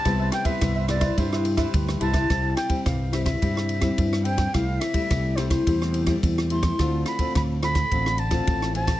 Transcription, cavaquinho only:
\new Staff \with { instrumentName = "Cavaquinho" } { \time 4/4 \key c \major \tempo 4 = 107 <e' b' c'' e''>16 <b' c'' e''>16 r16 <b' c'' e''>8 <b' c'' e''>16 <e' b' c'' e''>16 <b' c'' e''>16 <e' b' c'' e''>16 <b' c'' e''>16 r16 <b' c'' e''>8. <e' b' c'' e''>16 <b' c'' e''>16 | r1 | r1 | r1 | }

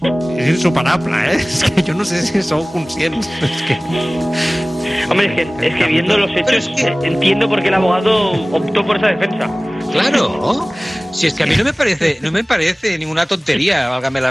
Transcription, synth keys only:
\new Staff \with { instrumentName = "Synth keys" } { \time 4/4 \key e \major \tempo 4 = 62 << { r1 | r2 r8 dis''8 eis''8 gis''8 | r1 | } \\ { <e b fis' gis' dis''>1 | <e b fis' gis' dis''>2. <cis cis' eis' b' dis''>4 | <fis cis' gis' a' e''>1 | } >> }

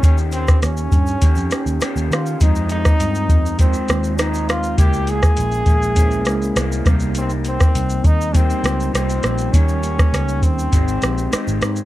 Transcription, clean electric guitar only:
\new Staff \with { instrumentName = "Clean electric guitar" } { \time 4/4 \key ees \mixolydian \tempo 4 = 101 <ees bes des' g'>2 <ees bes des' g'>4 <ees bes des' g'>4 | <f, c ees aes ees'>2 <c ees aes ees'>4 <c ees aes ees'>4 | <des aes bes fes'>4. <aes bes fes'>8 <des aes bes fes'>4 <des aes bes fes'>8 <c g bes ees'>8~ | <c g bes ees'>2 <c g bes ees'>4 <c g bes ees'>4 |
<ees bes des' g'>2 <ees aes c' ees'>4 <ees aes c' ees'>4 | }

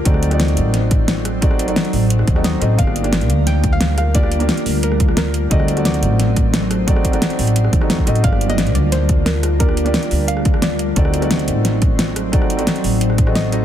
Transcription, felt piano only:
\new Staff \with { instrumentName = "Felt piano" } { \time 4/4 \key g \minor \tempo 4 = 176 <c' ees' fis' a' d''>8. <c' ees' fis' a' d''>2.~ <c' ees' fis' a' d''>16 | <c' ees' fis' a' d''>8. <c' ees' fis' a' d''>2 <c' ees' fis' a' ees''>8. <c' ees' fis' a' ees''>8 | <bes d' f' g' d''>8. <bes d' f' g' d''>2.~ <bes d' f' g' d''>16 | <bes d' f' g' d''>8. <bes d' f' g' d''>2.~ <bes d' f' g' d''>16 |
<c' ees' fis' a' d''>8. <c' ees' fis' a' d''>2.~ <c' ees' fis' a' d''>16 | <c' ees' fis' a' d''>8. <c' ees' fis' a' d''>2 <c' ees' fis' a' ees''>8. <c' ees' fis' a' ees''>8 | <bes d' f' g' d''>8. <bes d' f' g' d''>2.~ <bes d' f' g' d''>16 | <bes d' f' g' d''>8. <bes d' f' g' d''>2.~ <bes d' f' g' d''>16 |
<c' ees' fis' a' d''>8. <c' ees' fis' a' d''>2.~ <c' ees' fis' a' d''>16 | <c' ees' fis' a' d''>8. <c' ees' fis' a' d''>2 <c' ees' fis' a' ees''>8. <c' ees' fis' a' ees''>8 | }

